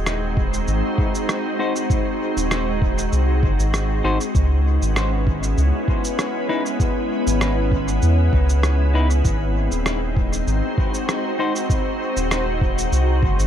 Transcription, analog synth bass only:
0.00 0.65 D#1 medium
0.68 0.82 G#1 loud
2.37 3.10 D#1 medium
3.12 3.44 C2 medium
3.43 3.57 F#1 medium
3.59 4.02 G#1 medium
4.04 4.19 G#1 medium
4.35 4.79 C#2 medium
4.82 5.55 G#1 medium
5.58 5.72 C#2 loud
7.27 8.00 G#1 medium
8.02 8.30 E2 medium
8.33 9.22 C#2 medium
9.25 9.69 G#1 loud
9.72 10.45 D#1 medium
10.47 10.62 G#1 loud
12.17 12.89 D#1 medium
12.92 13.24 C2 medium
13.23 13.37 F#1 medium
13.39 13.46 G#1 medium

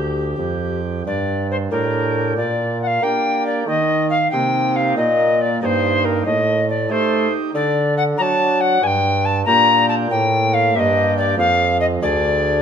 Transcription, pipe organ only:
0.00 0.34 D2 soft
0.00 1.02 G4 soft
0.38 1.03 F2 soft
1.06 1.68 G2 soft
1.72 2.33 A2 soft
1.72 2.33 D4 soft
1.72 2.33 G4 soft
2.38 2.99 A#2 medium
3.02 3.63 A#3 soft
3.02 3.63 D4 soft
3.02 3.64 G4 soft
3.69 4.29 D#3 medium
4.33 4.94 C3 soft
4.33 4.94 A#3 soft
4.33 4.94 D#4 soft
4.33 4.94 G4 soft
4.98 5.58 A#2 medium
4.98 5.60 A#3 soft
5.62 6.23 G2 medium
5.62 6.23 A#3 soft
5.62 6.23 D#4 soft
5.62 6.23 G4 soft
6.26 6.87 A2 medium
6.90 7.28 A3 medium
6.90 7.50 D#4 soft
6.90 7.51 G4 soft
7.53 8.14 D3 medium
8.18 8.79 F#3 medium
8.18 8.79 D4 soft
8.18 8.79 F#4 medium
8.83 9.43 G2 medium
9.46 10.07 A#2 medium
9.46 10.07 A#3 soft
9.46 10.07 D4 medium
9.46 10.08 G4 medium
10.10 10.71 A2 medium
10.10 10.73 A#3 medium
10.75 11.35 G2 medium
10.75 11.35 A#3 medium
10.75 11.35 D4 medium
10.75 11.35 G4 medium
11.38 11.98 F2 medium
12.02 12.62 D2 medium
12.02 12.62 D4 medium
12.02 12.62 G#4 medium

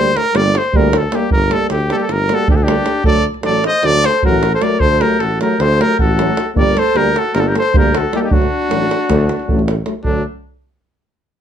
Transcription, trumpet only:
0.00 0.18 C5 loud
0.17 0.38 A#4 loud
0.36 0.59 D5 loud
0.57 0.78 C5 loud
0.76 0.99 A#4 medium
0.97 1.17 A4 medium
1.15 1.32 G4 medium
1.32 1.54 A#4 loud
1.53 1.69 A4 loud
1.70 1.93 G4 medium
1.92 2.04 G4 medium
1.92 1.96 A4 loud
2.02 2.14 A4 medium
2.12 2.36 A#4 loud
2.34 2.50 A4 loud
2.51 2.57 G4 medium
2.56 2.65 A4 medium
2.63 3.05 G4 loud
3.06 3.25 D5 loud
3.45 3.64 D5 loud
3.66 3.87 D#5 loud
3.86 4.07 D5 loud
4.06 4.24 C5 loud
4.26 4.52 A#4 medium
4.54 4.64 C5 medium
4.62 4.81 D5 medium
4.80 5.03 C5 loud
5.01 5.22 A#4 loud
5.20 5.41 A4 loud
5.41 5.62 A#4 loud
5.61 5.83 C5 loud
5.81 5.99 A#4 loud
6.00 6.52 A4 loud
6.57 6.80 D5 loud
6.79 6.98 C5 loud
6.97 7.20 A#4 loud
7.19 7.36 A4 loud
7.34 7.41 A#4 loud
7.40 7.50 A4 medium
7.48 7.57 A#4 medium
7.58 7.74 C5 loud
7.79 7.98 A#4 medium
7.97 8.17 A4 medium
8.16 8.20 G4 medium
8.16 8.26 A4 medium
8.25 8.34 G4 medium
8.32 9.69 F#4 loud
10.04 10.24 D4 medium

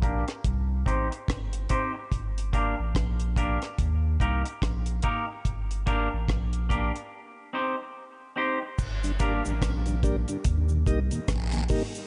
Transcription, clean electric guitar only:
0.02 0.23 A#3 medium
0.02 0.23 D4 medium
0.02 0.24 G4 medium
0.02 0.24 A#4 medium
0.86 1.07 C4 medium
0.86 1.07 D#4 medium
0.86 1.08 G4 medium
0.86 1.08 C5 medium
1.12 muted clean electric guitar stroke medium
1.70 1.90 C4 medium
1.70 1.91 D#4 medium
1.70 1.91 G4 medium
1.70 1.91 C5 medium
1.94 muted clean electric guitar stroke soft
2.53 2.74 A#3 medium
2.53 2.74 D4 medium
2.53 2.74 G4 medium
2.53 2.75 A#4 medium
3.36 3.57 A#3 medium
3.36 3.58 D4 medium
3.36 3.58 G4 medium
3.36 3.58 A#4 medium
4.20 4.41 A#3 medium
4.20 4.41 D#4 medium
4.20 4.42 G4 medium
4.20 4.42 A#4 medium
4.45 muted clean electric guitar stroke soft
5.03 5.24 A#3 medium
5.03 5.24 D#4 medium
5.03 5.25 G4 medium
5.03 5.25 A#4 medium
5.86 6.07 A#3 medium
5.86 6.08 D4 medium
5.86 6.08 G4 medium
5.86 6.08 A#4 loud
6.69 6.91 A#3 medium
6.69 6.91 D4 medium
6.69 6.91 G4 medium
6.69 6.92 A#4 medium
7.53 7.74 C4 medium
7.53 7.75 D#4 medium
7.53 7.75 G4 medium
7.53 7.75 C5 medium
8.36 8.57 C4 medium
8.36 8.58 D#4 medium
8.36 8.58 G4 medium
8.36 8.58 C5 medium
8.62 muted clean electric guitar stroke soft
9.20 9.41 A#3 medium
9.20 9.41 D4 medium
9.20 9.41 G4 medium
9.20 9.42 A#4 medium

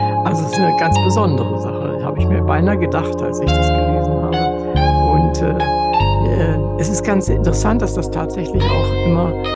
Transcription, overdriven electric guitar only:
0.00 0.52 G#5 medium
0.53 0.94 G#5 medium
0.96 1.07 A#5 medium
3.48 4.27 F5 medium
4.34 4.45 F#5 medium
4.77 5.59 G#5 medium
5.60 5.92 G#5 medium
5.94 6.00 A5 medium
6.01 6.12 A#5 medium
8.61 9.45 C5 medium
9.46 9.54 D#5 medium

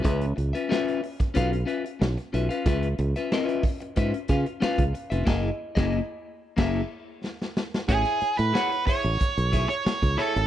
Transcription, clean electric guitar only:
0.03 0.25 C#4 medium
0.03 0.25 F4 medium
0.03 0.25 B4 medium
0.03 0.26 E5 medium
0.36 muted clean electric guitar stroke soft
0.53 0.68 C#4 medium
0.53 0.69 F4 medium
0.53 0.69 B4 medium
0.53 0.69 E5 medium
0.69 1.00 C#4 loud
0.69 1.00 F4 loud
0.69 1.00 B4 loud
0.69 1.01 E5 loud
1.02 muted clean electric guitar stroke soft
1.20 muted clean electric guitar stroke soft
1.34 1.56 C#4 medium
1.34 1.52 F4 medium
1.34 1.51 B4 medium
1.34 1.52 F5 loud
1.52 muted clean electric guitar stroke medium
1.66 1.84 C#4 medium
1.66 1.84 F4 medium
1.66 1.83 B4 medium
1.66 1.83 E5 medium
1.85 muted clean electric guitar stroke soft
2.00 muted clean electric guitar stroke medium
2.18 muted clean electric guitar stroke medium
2.33 2.50 C#4 medium
2.33 2.50 F4 medium
2.33 2.49 B4 medium
2.33 2.49 E5 medium
2.49 2.65 C#4 medium
2.49 2.65 F4 medium
2.49 2.65 B4 medium
2.49 2.65 F5 medium
2.66 2.87 C#4 medium
2.66 2.87 F4 medium
2.66 2.87 B4 medium
2.66 2.88 E5 medium
2.99 muted clean electric guitar stroke soft
3.16 3.31 C#4 medium
3.16 3.31 F4 medium
3.16 3.31 B4 medium
3.16 3.31 E5 medium
3.32 3.44 C4 loud
3.32 3.44 E4 loud
3.32 3.45 A#4 loud
3.32 3.45 D#5 loud
3.44 3.62 C#4 loud
3.44 3.62 F4 loud
3.44 3.63 B4 loud
3.44 3.63 E5 loud
3.64 muted clean electric guitar stroke soft
3.80 muted clean electric guitar stroke medium
3.96 4.18 C#4 medium
3.96 4.14 F4 medium
3.96 4.14 B4 medium
3.96 4.13 E5 loud
4.14 muted clean electric guitar stroke soft
4.29 4.46 C#4 medium
4.29 4.46 F4 medium
4.29 4.46 B4 medium
4.29 4.46 F5 medium
4.47 muted clean electric guitar stroke soft
4.60 4.82 C#4 medium
4.60 4.83 F4 medium
4.60 4.83 B4 loud
4.60 4.83 F5 loud
4.93 muted clean electric guitar stroke soft
5.10 5.25 C#4 medium
5.10 5.26 F4 medium
5.10 5.27 B4 medium
5.10 5.26 E5 medium
5.25 5.49 A#3 medium
5.25 5.49 E4 loud
5.25 5.50 G#4 loud
5.25 5.50 D#5 medium
5.75 5.99 A#3 loud
5.75 5.99 E4 loud
5.75 5.99 G#4 loud
5.75 5.98 D#5 loud
6.57 6.80 A#3 loud
6.57 6.80 E4 loud
6.57 6.81 G#4 loud
6.57 6.81 E5 loud
7.88 8.19 E4 medium
7.88 8.19 G#4 medium
7.88 8.19 C#5 medium
7.88 8.20 E5 medium
8.39 muted clean electric guitar stroke soft
8.53 8.75 E4 medium
8.53 8.72 G#4 medium
8.53 8.71 C#5 medium
8.53 8.71 F#5 loud
8.71 muted clean electric guitar stroke soft
8.87 9.04 E4 medium
8.87 9.04 G#4 medium
8.87 9.03 C#5 medium
8.87 9.03 E5 medium
9.04 muted clean electric guitar stroke soft
9.19 muted clean electric guitar stroke soft
9.52 9.69 E4 medium
9.52 9.69 G#4 medium
9.52 9.69 C#5 medium
9.52 9.68 E5 medium
9.69 muted clean electric guitar stroke soft
9.85 muted clean electric guitar stroke soft
10.02 muted clean electric guitar stroke soft
10.17 10.39 E4 medium
10.17 10.36 G#4 medium
10.17 10.35 C#5 medium
10.17 10.34 E5 medium
10.35 muted clean electric guitar stroke soft

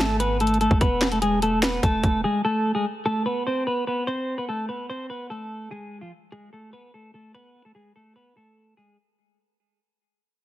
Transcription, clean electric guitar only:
0.00 0.19 A3 medium
0.00 0.18 A4 medium
0.20 0.39 B3 medium
0.20 0.39 B4 medium
0.41 0.60 A3 medium
0.41 0.59 A4 medium
0.61 0.80 A3 medium
0.61 0.80 A4 medium
0.81 1.10 B3 medium
0.81 1.10 B4 loud
1.12 1.22 A3 medium
1.12 1.21 A4 medium
1.22 1.41 G#3 medium
1.22 1.41 G#4 medium
1.43 1.62 A3 medium
1.43 1.61 A4 medium
1.63 1.82 B3 medium
1.63 1.81 B4 medium
1.84 2.22 A3 medium
1.84 2.22 A4 medium
2.24 2.43 G#3 medium
2.24 2.43 G#4 medium
2.45 2.74 A3 medium
2.45 2.73 A4 loud
2.75 2.85 G#3 medium
2.75 2.84 G#4 medium
3.06 3.25 A3 medium
3.06 3.24 A4 medium
3.26 3.45 B3 medium
3.26 3.45 B4 medium
3.47 3.66 C4 medium
3.47 3.65 C5 medium
3.67 3.86 B3 medium
3.67 3.86 B4 medium
3.87 4.06 B3 medium
3.87 4.06 B4 medium
4.07 4.37 C4 medium
4.07 4.36 C5 loud
4.38 4.48 B3 medium
4.38 4.47 B4 medium
4.49 4.68 A3 medium
4.49 4.67 A4 medium
4.69 4.88 B3 medium
4.69 4.88 B4 medium
4.90 5.09 C4 medium
4.90 5.08 C5 medium
5.10 5.29 B3 medium
5.10 5.29 B4 medium
5.30 5.69 A3 medium
5.30 5.68 A4 medium
5.71 6.00 G#3 medium
5.71 6.00 G#4 medium
6.01 6.11 F3 medium
6.01 6.11 F4 medium
6.32 6.51 G#3 medium
6.32 6.51 G#4 medium
6.53 6.72 A3 medium
6.53 6.71 A4 medium
6.73 6.92 B3 medium
6.73 6.92 B4 medium
6.94 7.13 A3 medium
6.94 7.13 A4 medium
7.14 7.33 A3 medium
7.14 7.33 A4 medium
7.35 7.64 B3 medium
7.35 7.63 B4 loud
7.65 7.75 A3 medium
7.65 7.74 A4 medium
7.75 7.94 G#3 medium
7.75 7.94 G#4 medium
7.96 8.15 A3 medium
7.96 8.14 A4 medium
8.16 8.35 B3 medium
8.16 8.35 B4 medium
8.37 8.75 A3 medium
8.37 8.75 A4 medium
8.77 8.96 G#3 medium
8.77 8.96 G#4 medium

